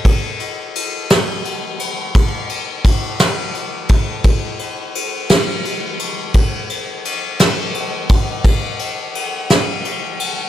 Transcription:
\new DrumStaff \with { instrumentName = "Drums" } \drummode { \time 6/8 \tempo 4. = 57 <bd cymr>8 cymr8 cymr8 <cymr sn>8 cymr8 cymr8 | <bd cymr>8 cymr8 <bd cymr>8 <cymr sn>8 cymr8 <bd cymr>8 | <bd cymr>8 cymr8 cymr8 <cymr sn>8 cymr8 cymr8 | <bd cymr>8 cymr8 cymr8 <cymr sn>8 cymr8 <bd cymr>8 |
<bd cymr>8 cymr8 cymr8 <cymr sn>8 cymr8 cymr8 | }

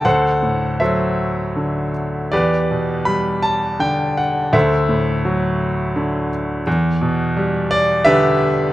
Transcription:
<<
  \new Staff \with { instrumentName = "Grand piano" } { \time 3/4 \key e \minor \tempo 4 = 83 << { fis''4 e''4. r8 | d''4 b''8 a''8 g''8 fis''8 | e''2~ e''8 r8 | r4. d''8 e''4 | } \\ { <a' c''>4 <a' c''>4. r8 | <g' b'>4. r4. | <a' c''>2~ <a' c''>8 r8 | r2 <g' b'>4 | } >> }
  \new Staff \with { instrumentName = "Grand piano" } { \clef bass \time 3/4 \key e \minor d,8 a,8 fis4 d4 | e,8 b,8 g4 d4 | d,8 a,8 fis4 d4 | e,8 b,8 g4 d4 | }
>>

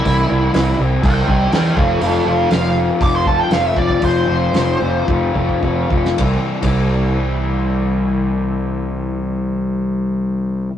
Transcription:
<<
  \new Staff \with { instrumentName = "Lead electric guitar" } { \time 4/4 \key c \major \tempo 4 = 111 e'4. r8 <bes' g''>8 <bes' g''>8 <bes' g''>8 <a' f''>8 | <a' f''>8 <a' f''>8 f''8 r8 d'''16 c'''16 a''16 g''16 f''16 e''16 d''8 | c''2 r2 | r1 |
r1 | }
  \new Staff \with { instrumentName = "Overdriven electric guitar" } { \clef bass \time 4/4 \key c \major <c e g c' e'>8 <c e g c' e'>8 <c e g c' e'>8 <c e g c' e'>8 <c e g c' e'>8 <c e g c' e'>8 <c e g c' e'>8 <f, c f a c' f'>8 | <f, c f a c' f'>8 <f, c f a c' f'>8 <f, c f a c' f'>8 <f, c f a c' f'>8 <f, c f a c' f'>8 <f, c f a c' f'>8 <f, c f a c' f'>8 <f, c f a c' f'>8 | <f, c f a c' f'>8 <f, c f a c' f'>8 <f, c f a c' f'>8 <f, c f a c' f'>8 <f, c f a c' f'>8 <f, c f a c' f'>8 <f, c f a c' f'>8 <f, c f a c' f'>8 | <c e g c' e'>16 r8 <c e g c' e'>2.~ <c e g c' e'>16~ |
<c e g c' e'>1 | }
  \new Staff \with { instrumentName = "Picked electric bass" } { \clef bass \time 4/4 \key c \major c,8 c,8 c,8 c,8 c,8 c,8 e,8 f,,8 | f,,8 f,,8 f,,4 f,,4 f,,8 f,,8 | f,,8 f,,8 f,,8 f,,8 f,,8 f,,8 f,,8 f,,8 | c,16 r8 c,2.~ c,16~ |
c,1 | }
  \new DrumStaff \with { instrumentName = "Drums" } \drummode { \time 4/4 <hho bd>4 <hho sn>4 <hho bd>8 bd8 <hho sn>8 bd8 | hho4 <hho sn>4 <hho bd>8 bd8 <hho sn>8 bd16 bd16 | <hho bd>4 <hho sn>4 bd8 bd16 bd16 bd8 bd16 sn16 | <bd cymr>8. <bd cymr>16 r4 r4 r4 |
r4 r4 r4 r4 | }
>>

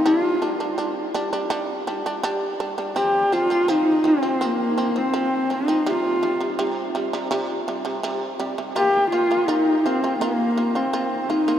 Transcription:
<<
  \new Staff \with { instrumentName = "Horsehead fiddle" } { \time 4/4 \tempo 4 = 83 f'4 r2. | g'8 f'8 ees'8 c'8 bes8. c'8. ees'8 | f'4 r2. | g'8 f'8 ees'8 c'8 bes8. c'8. ees'8 | }
  \new Staff \with { instrumentName = "Shamisen" } { \clef bass \time 4/4 <g d'>8 <g d'>16 <g d'>16 <g d'>8 <g d'>16 <g d'>16 <g d'>8 <g d'>16 <g d'>16 <g d'>8 <g d'>16 <g d'>16 | <f c'>8 <f c'>16 <f c'>16 <f c'>8 <f c'>16 <f c'>16 <f c'>8 <f c'>16 <f c'>16 <f c'>8 <f c'>16 <f c'>16 | <c g>8 <c g>16 <c g>16 <c g>8 <c g>16 <c g>16 <c g>8 <c g>16 <c g>16 <c g>8 <c g>16 <c g>16 | <bes f'>8 <bes f'>16 <bes f'>16 <bes f'>8 <bes f'>16 <bes f'>16 <bes f'>8 <bes f'>16 <bes f'>16 <bes f'>8 <bes f'>16 <bes f'>16 | }
>>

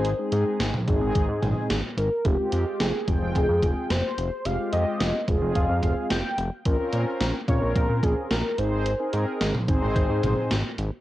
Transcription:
<<
  \new Staff \with { instrumentName = "Soft synth lead" } { \time 4/4 \key f \minor \tempo 4 = 109 c''8 r2. bes'8 | g'4 aes'4 aes'4 c''4 | f''8 ees''4 r8 f''4 g''8. r16 | r4. des''8 bes'8 aes'8 bes'8 c''8~ |
c''8 r2. r8 | }
  \new Staff \with { instrumentName = "Analog polysynth" } { \time 4/4 \key f \minor r16 <aes c' ees' aes'>4 r16 <aes c' ees' aes'>4. r4 | <aes c' f' g'>16 <aes c' f' g'>4 r16 <aes c' f' g''>4. r4 | <aes c' f' g'>16 <aes c' f' g'>4 r16 <aes c' f' aes'>4. r4 | <c' des' f' bes'>16 <c' des' f' bes'>4 r16 <c' des' f' bes'>4. r8 <c' ees' aes' c''>8 |
r16 <c' ees' aes' bes'>4 r16 <c' ees' aes' c''>4. r4 | }
  \new Staff \with { instrumentName = "Analog synth bass" } { \clef bass \time 4/4 \key f \minor aes,,16 r16 aes,16 r16 aes,,16 r16 aes,,16 aes,,16 aes,,16 aes,16 aes,,16 r16 aes,,16 r16 aes,,16 r16 | f,,16 r16 f,16 r16 f,,16 r16 f,,16 f,,16 f,,16 f,16 f,,16 r16 f,,16 r16 f,,16 r16 | f,,16 r16 f,16 r16 f,,16 r16 f,,16 f,,16 f,,16 f,16 f,,16 r16 f,,16 r16 f,,16 r16 | bes,,16 r16 bes,16 r16 bes,,16 r16 bes,,16 bes,,16 bes,,16 bes,16 bes,,16 r16 bes,,16 r16 aes,,8~ |
aes,,16 r16 aes,16 r16 aes,,16 r16 aes,,16 aes,,16 aes,,16 aes,16 aes,,16 r16 aes,,16 r16 aes,,16 r16 | }
  \new DrumStaff \with { instrumentName = "Drums" } \drummode { \time 4/4 hh8 hh8 <hh sn>16 toml16 <hh bd>8 <hh bd>8 <hh toml>8 <hh sn>8 hh8 | <hh bd>8 hh8 <hh sn>8 <hh bd>8 <hh bd>8 <hh bd>8 <hh sn>8 hh8 | hh8 hh8 <hh sn>8 <hh bd>8 <hh bd>8 <hh bd>8 <hh sn>8 hh8 | <hh bd>8 hh8 <hh sn>8 <hh bd>8 <hh bd>8 <hh bd>8 <hh sn>8 hh8 |
hh8 hh8 <hh sn>16 toml16 <hh bd>8 <hh bd>8 <hh toml>8 <hh sn>8 hh8 | }
>>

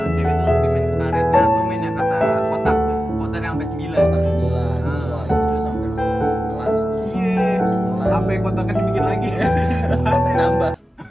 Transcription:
<<
  \new Staff \with { instrumentName = "Grand piano" } { \time 6/8 \key d \major \tempo 4. = 45 <gis' e''>16 <a' fis''>16 <gis' e''>8. <b' gis''>16 <cis'' a''>8. <b' g''>16 <g' e''>8 | <a' fis''>4. <g' d''>4. | <a' fis''>8. <b' g''>16 <a' fis''>8 <a' e''>8. <b' g''>16 <a' fis''>8 | <fis' d''>8. <g' e''>16 <a' fis''>8 <b' g''>8. <cis'' a''>16 <b' g''>8 | }
  \new Staff \with { instrumentName = "Grand piano" } { \clef bass \time 6/8 \key d \major e,8 b,8 e8 a,8 e8 a8 | d,8 a,8 d8 e,8 b,8 d8 | d,8 a,8 d8 a8 fis8 a,8 | a,,8 a,8 d8 e,8 b,8 e8 | }
>>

